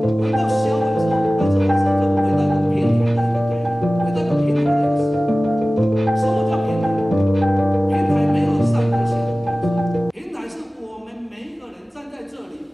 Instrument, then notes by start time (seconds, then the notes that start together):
felt piano
0.03 A2 C5
0.19 A4
0.33 G5
0.50 C5
0.65 A4
0.80 G5
0.95 E3 C5
1.11 G5
1.25 A4
1.40 G2 D5
1.56 A#4
1.69 G5
1.86 D5
2.02 A#4
2.17 G5
2.32 D3 D5
2.50 G5
2.65 A#4
2.82 A#2 D5
3.00 A#4
3.17 G5
3.34 D5
3.51 A#4
3.65 G5
3.82 F3 D5
4.00 G5
4.16 A#4
4.30 D3 D5
4.49 A4
4.66 F5
4.83 D5
4.99 A4
5.14 F5
5.28 A3 D5
5.44 F5
5.61 A4
5.77 A2 C5
5.92 A4
6.07 G5
6.22 C5
6.36 A4
6.52 G5
6.67 E3 C5
6.83 G5
6.98 A4
7.11 G2 D5
7.27 A#4
7.41 G5
7.59 D5
7.74 A#4
7.92 G5
8.09 D3 D5
8.28 G5
8.43 A#4
8.59 A#2 D5
8.78 A#4
8.92 G5
9.11 D5
9.28 A#4
9.47 G5
9.63 F3 D5
9.77 G5
9.94 A#4